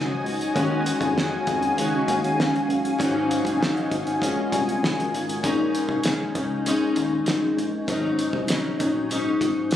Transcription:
Already playing: C#2 G#2 F#3 C#4 D#4 F#4 D#5 G#5
0.24 C#2, open hi-hat
0.41 closed hi-hat
0.54 D#2 D#3 G#3 C#4 F#4 F5, kick, closed hi-hat
0.86 closed hi-hat
1.00 F2, kick, closed hi-hat
1.16 D#3 G#3 C#4 F#4, snare
1.47 F2, kick, closed hi-hat
1.62 closed hi-hat
1.76 C#2 D#3 G#3 C#4, closed hi-hat
1.81 F#4
2.08 D#2, kick, closed hi-hat
2.24 closed hi-hat
2.40 snare
2.56 closed hi-hat
2.69 F#1, closed hi-hat
2.85 closed hi-hat
2.98 G#1 G#2 F#3 C#4 D#4 D#5, kick, closed hi-hat
3.31 closed hi-hat
3.45 F#1, kick, closed hi-hat
3.59 G#2 F#3 C#4 D#4, snare
3.77 closed hi-hat
3.91 G#1, kick, closed hi-hat
4.07 closed hi-hat
4.20 A#1 A#2 G#3 C#4 A#4 F5 G#5, kick, closed hi-hat
4.25 F4
4.52 C2, kick, closed hi-hat
4.69 closed hi-hat
4.83 F1, snare
5.00 closed hi-hat
5.14 G#1, closed hi-hat
5.29 closed hi-hat
5.43 A#1 A#2 G#3 C#4 D#4, kick, closed hi-hat
5.75 closed hi-hat
5.88 C2, kick
6.03 A#2 G#3 C#4 D#4, snare, closed hi-hat
6.35 C#2 G#3 C#4 D#4, kick, closed hi-hat
6.65 A#2 G#3 C#4 D#4, closed hi-hat
6.96 D#2, closed hi-hat
7.26 G#1, snare, closed hi-hat
7.57 A#1, closed hi-hat
7.88 G#1 G#2 F#3 C#4 D#4, kick, closed hi-hat
8.19 closed hi-hat
8.33 C2, kick
8.48 G#2 F#3 C#4 D#4, snare, closed hi-hat
8.79 A#1 F#3 C#4 D#4, kick, closed hi-hat
9.09 G#2 F#3 C#4 D#4, closed hi-hat
9.41 G#1, kick, closed hi-hat
9.71 snare, closed hi-hat

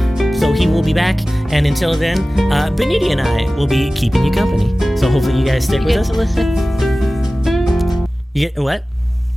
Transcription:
Already playing: A1 A2 A3 C4 F4 G4
0.16 snare, shaker
0.20 G4
0.37 D2, kick, snare, shaker
0.42 A4
0.59 A1 A2 G3 C4 D#4, kick, cross-stick, snare, shaker
0.82 snare, shaker
1.04 snare
1.26 C4 F#4 A#4, kick, cross-stick, snare, shaker
1.48 D2 D3, kick, snare, shaker
1.70 A1 C4 F#4 A#4, snare, shaker
1.92 cross-stick, snare, shaker
2.13 D2 D4 F4 A#4, kick, snare, shaker
2.35 G1 G3 A#4, kick, snare, shaker
2.58 cross-stick, snare, shaker
2.80 C5, snare
3.01 D4 F4 A#4, kick, snare, shaker
3.23 D2 D3 A#4, kick, cross-stick, snare, shaker
3.46 D2 D4 F4 A#4, snare, shaker
3.68 G4, snare, shaker
3.91 G1, kick, snare, shaker
4.12 F#1 F#3 C4 E4 A#4, kick, cross-stick, snare, shaker
4.35 A#4, snare, shaker
4.57 snare, shaker
4.79 C4 E4 G#4 A#4, kick, cross-stick, snare, shaker
5.01 C#2 C#3 F#4, kick, snare, shaker
5.23 C#2 C4 E4 A#4, snare, shaker
5.45 cross-stick, snare, shaker
5.67 F#1 A3 E4 G4, kick, snare, shaker
5.89 F1 F3, kick, snare, shaker
6.12 cross-stick, snare, shaker
6.34 E4, snare, shaker
6.56 A3 E4 G4, kick, snare, shaker
6.78 C2 C3 G4, kick, cross-stick, snare, shaker
7.00 C2 A3 E4 G4, snare, shaker
7.23 snare, shaker
7.44 F1 F4, kick, snare, shaker
7.66 F1 F3 A3 G4, kick, cross-stick, snare, shaker
7.88 snare, shaker

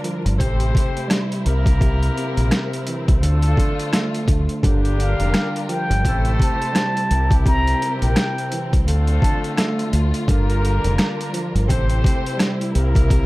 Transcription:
Already playing: D3 G3 D4 F4 A#4
0.04 F3, closed hi-hat
0.25 G1, closed hi-hat
0.38 A1 C3 A3 C4 E4 G4 A4 C5, kick, closed hi-hat
0.60 closed hi-hat
0.75 C3, kick, closed hi-hat
0.97 closed hi-hat
1.08 G3, cross-stick, snare, closed hi-hat
1.32 closed hi-hat
1.43 C2 C3 C4 A#4, closed hi-hat
1.48 A#3 E4 G4 A#4
1.66 kick, closed hi-hat
1.81 C3, kick, closed hi-hat
2.03 closed hi-hat
2.17 C3, closed hi-hat
2.37 A#1, closed hi-hat
2.51 cross-stick, snare, closed hi-hat
2.73 closed hi-hat
2.87 E3, closed hi-hat
3.08 C2, kick, closed hi-hat
3.21 D2 D3 A3 D4 F4 A4, closed hi-hat
3.42 closed hi-hat
3.57 D3, kick, closed hi-hat
3.79 closed hi-hat
3.93 A3, cross-stick, snare, closed hi-hat
4.14 closed hi-hat
4.28 D2 D3, kick, closed hi-hat
4.49 closed hi-hat
4.63 G1 D3 G3 A#3 D4 F4 G4 A#4, kick, closed hi-hat
4.85 closed hi-hat
4.98 D3 F5, closed hi-hat
5.19 F1, closed hi-hat
5.34 cross-stick, snare, closed hi-hat
5.56 closed hi-hat
5.69 F3 G5, closed hi-hat
5.90 G1, closed hi-hat
6.04 A1 C3 A3 C4 E4 G4 A4 C5, kick, closed hi-hat
6.25 closed hi-hat
6.40 C3 A5, kick, closed hi-hat
6.62 closed hi-hat
6.72 G3, cross-stick, snare, closed hi-hat
6.97 closed hi-hat
7.10 C2 C3 G3 C4 E4 G4 A#4, closed hi-hat
7.31 kick, closed hi-hat
7.46 C3 A#5, kick, closed hi-hat
7.67 closed hi-hat
7.82 C3, closed hi-hat
8.02 A#1 G5, closed hi-hat
8.16 cross-stick, snare, closed hi-hat
8.38 closed hi-hat
8.52 E3, closed hi-hat
8.73 C2, kick, closed hi-hat
8.87 D2 D3 A3 D4 F4 A4, closed hi-hat
9.07 closed hi-hat
9.22 D3 A5, kick, closed hi-hat
9.44 closed hi-hat
9.57 A3, cross-stick, snare, closed hi-hat
9.79 closed hi-hat
9.93 D2 D3, closed hi-hat
10.14 closed hi-hat
10.27 G1 D3 G3 A#3 D4 F4 G4 A#4, kick, closed hi-hat
10.50 closed hi-hat
10.62 D3, closed hi-hat
10.84 F1, closed hi-hat
10.98 cross-stick, snare, closed hi-hat
11.21 closed hi-hat
11.33 F3, closed hi-hat
11.55 G1, closed hi-hat
11.68 A1 C3 A3 C4 E4 G4 A4 C5, kick, closed hi-hat
11.90 closed hi-hat
12.04 C3, kick, closed hi-hat
12.26 closed hi-hat
12.37 G3, cross-stick, snare, closed hi-hat
12.61 closed hi-hat
12.73 C2 C3 C4 A#4, closed hi-hat
12.78 A#3 E4 G4 A#4
12.95 kick, closed hi-hat
13.10 C3, kick, closed hi-hat

